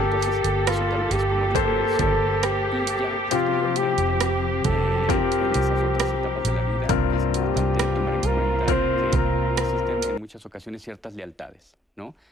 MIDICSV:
0, 0, Header, 1, 6, 480
1, 0, Start_track
1, 0, Key_signature, -1, "major"
1, 0, Tempo, 884956
1, 1798, Time_signature, 4, 2, 24, 8
1, 2280, Tempo, 894188
1, 5486, End_track
2, 0, Start_track
2, 0, Title_t, "Flugelhorn"
2, 0, Program_c, 0, 56
2, 0, Note_on_c, 0, 67, 92
2, 368, Note_on_c, 0, 65, 79
2, 376, Note_off_c, 0, 67, 0
2, 607, Note_on_c, 0, 67, 79
2, 615, Note_off_c, 0, 65, 0
2, 847, Note_on_c, 0, 69, 92
2, 855, Note_off_c, 0, 67, 0
2, 1083, Note_off_c, 0, 69, 0
2, 1091, Note_on_c, 0, 69, 86
2, 1326, Note_on_c, 0, 67, 79
2, 1334, Note_off_c, 0, 69, 0
2, 1681, Note_off_c, 0, 67, 0
2, 1806, Note_on_c, 0, 65, 91
2, 2046, Note_on_c, 0, 67, 87
2, 2054, Note_off_c, 0, 65, 0
2, 2282, Note_off_c, 0, 67, 0
2, 2288, Note_on_c, 0, 67, 70
2, 2518, Note_on_c, 0, 69, 76
2, 2526, Note_off_c, 0, 67, 0
2, 2766, Note_on_c, 0, 67, 80
2, 2774, Note_off_c, 0, 69, 0
2, 3486, Note_off_c, 0, 67, 0
2, 3973, Note_on_c, 0, 67, 81
2, 4458, Note_on_c, 0, 70, 83
2, 4466, Note_off_c, 0, 67, 0
2, 4690, Note_off_c, 0, 70, 0
2, 4696, Note_on_c, 0, 72, 94
2, 4940, Note_on_c, 0, 70, 82
2, 4948, Note_off_c, 0, 72, 0
2, 5171, Note_off_c, 0, 70, 0
2, 5175, Note_on_c, 0, 70, 76
2, 5486, Note_off_c, 0, 70, 0
2, 5486, End_track
3, 0, Start_track
3, 0, Title_t, "Grand piano"
3, 0, Program_c, 1, 0
3, 0, Control_c, 1, 64, 127
3, 0, Note_on_c, 1, 58, 57
3, 0, Note_on_c, 1, 67, 55
3, 0, Note_on_c, 1, 69, 70
3, 793, Note_off_c, 1, 58, 0
3, 795, Note_off_c, 1, 67, 0
3, 796, Note_off_c, 1, 69, 0
3, 839, Note_on_c, 1, 58, 64
3, 840, Note_on_c, 1, 67, 65
3, 843, Note_on_c, 1, 72, 75
3, 1749, Note_off_c, 1, 58, 0
3, 1749, Note_off_c, 1, 67, 0
3, 1751, Note_off_c, 1, 72, 0
3, 1796, Note_on_c, 1, 60, 59
3, 1797, Note_on_c, 1, 65, 51
3, 1798, Note_on_c, 1, 48, 49
3, 1802, Note_on_c, 1, 67, 68
3, 1805, Control_c, 1, 64, 0
3, 1896, Control_c, 1, 64, 127
3, 2496, Note_off_c, 1, 48, 0
3, 2709, Note_off_c, 1, 60, 0
3, 2709, Note_off_c, 1, 65, 0
3, 2712, Note_off_c, 1, 67, 0
3, 2754, Note_on_c, 1, 60, 74
3, 2756, Note_on_c, 1, 65, 58
3, 2760, Note_on_c, 1, 70, 75
3, 3674, Note_off_c, 1, 60, 0
3, 3675, Note_off_c, 1, 65, 0
3, 3677, Note_off_c, 1, 70, 0
3, 3722, Note_on_c, 1, 60, 64
3, 3725, Note_on_c, 1, 43, 55
3, 3726, Note_on_c, 1, 65, 57
3, 3728, Note_on_c, 1, 70, 68
3, 3731, Control_c, 1, 64, 0
3, 3830, Control_c, 1, 64, 127
3, 4423, Note_off_c, 1, 43, 0
3, 4634, Note_off_c, 1, 60, 0
3, 4636, Note_off_c, 1, 65, 0
3, 4637, Note_off_c, 1, 70, 0
3, 4684, Note_on_c, 1, 60, 68
3, 4686, Note_on_c, 1, 65, 57
3, 4689, Note_on_c, 1, 70, 78
3, 5486, Note_off_c, 1, 60, 0
3, 5486, Note_off_c, 1, 65, 0
3, 5486, Note_off_c, 1, 70, 0
3, 5486, End_track
4, 0, Start_track
4, 0, Title_t, "String section"
4, 0, Program_c, 2, 48
4, 0, Note_on_c, 2, 58, 66
4, 0, Note_on_c, 2, 67, 70
4, 0, Note_on_c, 2, 69, 63
4, 1776, Note_off_c, 2, 69, 0
4, 1778, Note_off_c, 2, 58, 0
4, 1791, Note_on_c, 2, 60, 54
4, 1792, Note_on_c, 2, 53, 69
4, 3701, Note_off_c, 2, 60, 0
4, 3701, Note_off_c, 2, 67, 0
4, 3702, Note_off_c, 2, 53, 0
4, 3726, Note_on_c, 2, 65, 72
4, 3727, Note_on_c, 2, 48, 59
4, 3727, Note_on_c, 2, 58, 53
4, 5486, Note_off_c, 2, 48, 0
4, 5486, Note_off_c, 2, 58, 0
4, 5486, Note_off_c, 2, 65, 0
4, 5486, End_track
5, 0, Start_track
5, 0, Title_t, "Fingered electric bass"
5, 0, Program_c, 3, 33
5, 0, Note_on_c, 3, 31, 97
5, 218, Note_off_c, 3, 31, 0
5, 240, Note_on_c, 3, 31, 94
5, 579, Note_off_c, 3, 31, 0
5, 601, Note_on_c, 3, 31, 84
5, 1058, Note_off_c, 3, 31, 0
5, 1082, Note_on_c, 3, 31, 92
5, 1798, Note_off_c, 3, 31, 0
5, 1798, Note_on_c, 3, 29, 100
5, 2136, Note_off_c, 3, 29, 0
5, 2158, Note_on_c, 3, 29, 92
5, 2496, Note_off_c, 3, 29, 0
5, 2518, Note_on_c, 3, 29, 77
5, 2978, Note_off_c, 3, 29, 0
5, 3004, Note_on_c, 3, 36, 78
5, 3463, Note_off_c, 3, 36, 0
5, 3484, Note_on_c, 3, 34, 79
5, 3708, Note_off_c, 3, 34, 0
5, 3723, Note_on_c, 3, 36, 97
5, 4063, Note_off_c, 3, 36, 0
5, 4082, Note_on_c, 3, 36, 91
5, 4421, Note_off_c, 3, 36, 0
5, 4442, Note_on_c, 3, 36, 83
5, 4900, Note_off_c, 3, 36, 0
5, 4923, Note_on_c, 3, 36, 90
5, 5486, Note_off_c, 3, 36, 0
5, 5486, End_track
6, 0, Start_track
6, 0, Title_t, "Drums"
6, 121, Note_on_c, 9, 42, 61
6, 176, Note_off_c, 9, 42, 0
6, 241, Note_on_c, 9, 42, 54
6, 295, Note_off_c, 9, 42, 0
6, 364, Note_on_c, 9, 42, 85
6, 365, Note_on_c, 9, 37, 112
6, 419, Note_off_c, 9, 37, 0
6, 419, Note_off_c, 9, 42, 0
6, 602, Note_on_c, 9, 42, 53
6, 657, Note_off_c, 9, 42, 0
6, 840, Note_on_c, 9, 36, 76
6, 844, Note_on_c, 9, 42, 76
6, 894, Note_off_c, 9, 36, 0
6, 898, Note_off_c, 9, 42, 0
6, 1080, Note_on_c, 9, 42, 56
6, 1082, Note_on_c, 9, 36, 65
6, 1134, Note_off_c, 9, 42, 0
6, 1136, Note_off_c, 9, 36, 0
6, 1318, Note_on_c, 9, 42, 81
6, 1320, Note_on_c, 9, 37, 89
6, 1372, Note_off_c, 9, 42, 0
6, 1374, Note_off_c, 9, 37, 0
6, 1558, Note_on_c, 9, 42, 82
6, 1612, Note_off_c, 9, 42, 0
6, 1796, Note_on_c, 9, 42, 84
6, 1850, Note_off_c, 9, 42, 0
6, 2039, Note_on_c, 9, 42, 58
6, 2093, Note_off_c, 9, 42, 0
6, 2158, Note_on_c, 9, 42, 46
6, 2213, Note_off_c, 9, 42, 0
6, 2281, Note_on_c, 9, 42, 91
6, 2282, Note_on_c, 9, 37, 94
6, 2334, Note_off_c, 9, 42, 0
6, 2335, Note_off_c, 9, 37, 0
6, 2517, Note_on_c, 9, 42, 59
6, 2519, Note_on_c, 9, 36, 78
6, 2570, Note_off_c, 9, 42, 0
6, 2573, Note_off_c, 9, 36, 0
6, 2756, Note_on_c, 9, 36, 69
6, 2760, Note_on_c, 9, 42, 69
6, 2810, Note_off_c, 9, 36, 0
6, 2814, Note_off_c, 9, 42, 0
6, 2878, Note_on_c, 9, 42, 43
6, 2932, Note_off_c, 9, 42, 0
6, 2999, Note_on_c, 9, 42, 53
6, 3053, Note_off_c, 9, 42, 0
6, 3242, Note_on_c, 9, 42, 79
6, 3244, Note_on_c, 9, 37, 93
6, 3296, Note_off_c, 9, 42, 0
6, 3298, Note_off_c, 9, 37, 0
6, 3485, Note_on_c, 9, 42, 77
6, 3539, Note_off_c, 9, 42, 0
6, 3723, Note_on_c, 9, 42, 75
6, 3724, Note_on_c, 9, 36, 103
6, 3777, Note_off_c, 9, 36, 0
6, 3777, Note_off_c, 9, 42, 0
6, 3965, Note_on_c, 9, 42, 53
6, 4019, Note_off_c, 9, 42, 0
6, 4086, Note_on_c, 9, 42, 50
6, 4140, Note_off_c, 9, 42, 0
6, 4207, Note_on_c, 9, 42, 88
6, 4208, Note_on_c, 9, 37, 97
6, 4261, Note_off_c, 9, 42, 0
6, 4262, Note_off_c, 9, 37, 0
6, 4442, Note_on_c, 9, 42, 56
6, 4495, Note_off_c, 9, 42, 0
6, 4682, Note_on_c, 9, 36, 70
6, 4683, Note_on_c, 9, 42, 71
6, 4735, Note_off_c, 9, 36, 0
6, 4737, Note_off_c, 9, 42, 0
6, 4922, Note_on_c, 9, 42, 61
6, 4924, Note_on_c, 9, 36, 75
6, 4976, Note_off_c, 9, 42, 0
6, 4978, Note_off_c, 9, 36, 0
6, 5163, Note_on_c, 9, 42, 85
6, 5165, Note_on_c, 9, 37, 88
6, 5216, Note_off_c, 9, 42, 0
6, 5218, Note_off_c, 9, 37, 0
6, 5404, Note_on_c, 9, 42, 74
6, 5458, Note_off_c, 9, 42, 0
6, 5486, End_track
0, 0, End_of_file